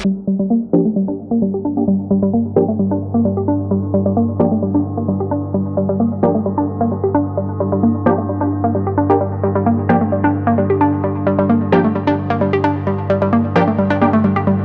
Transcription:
X:1
M:4/4
L:1/16
Q:1/4=131
K:Gm
V:1 name="Synth stab"
z6 [B,DG] z8 [B,DG] | z6 [B,DG] z8 z | z6 [B,DG] z8 z | z6 [B,DG] z8 z |
z6 [B,DG] z8 [B,DG] | z6 [B,DG] z8 z | z6 [B,DG] z8 z | z6 [B,DG] z3 [B,DG] z4 z |]
V:2 name="Synth arpeggio sound" clef=bass
G, z G, G, B, z F, A, G, D z B, G, G D z | G, z G, G, B, z F, A, G, D z B, G, G D z | G, z G, G, B, z F, A, G, D z B, G, G D z | G, z G, G, B, z F, A, G, D z B, G, G D z |
G, z G, G, B, z F, A, G, D z B, G, G D z | G, z G, G, B, z F, A, G, D z B, G, G D z | G, z G, G, B, z F, A, G, D z B, G, G D z | G, z G, G, B, z F, A, G, D z A, G, G G, z |]
V:3 name="Synth drone" clef=bass
[G,,D,]16- | [G,,D,]16- | [G,,D,]16- | [G,,D,]16- |
[G,,D,]16- | [G,,D,]16- | [G,,D,]16- | [G,,D,]16 |]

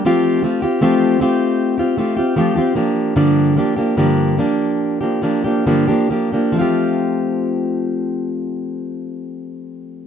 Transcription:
X:1
M:4/4
L:1/16
Q:1/4=71
K:F
V:1 name="Steel-string acoustic guitar"
[F,A,CFG]2 [A,CFG] [CFG] [F,A,CFG]2 [A,CFG]3 [CFG] [A,CFG] [CFG] [F,A,CFG] [CFG] [F,B,DG]2 | [G,,D,F,B,DG]2 [F,B,DG] [F,B,DG] [G,,D,F,B,DG]2 [F,B,DG]3 [F,B,DG] [F,B,DG] [F,B,DG] [G,,D,F,B,DG] [F,B,DG] [F,B,DG] [F,B,DG] | [F,A,CFG]16 |]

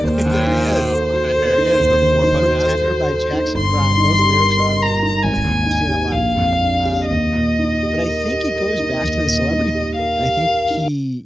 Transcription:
X:1
M:4/4
L:1/16
Q:1/4=67
K:Eb
V:1 name="Violin"
c16 | c'6 b2 a4 f4 | e12 f4 |]
V:2 name="Grand piano"
E,, E, E _G =A G A E E,, E, E G A G A E | G,,, G,, E G B e B E A,,, E,, E G B,,, F,, D G | E,, B,, E G B G B E E,, B,, E G B G B E |]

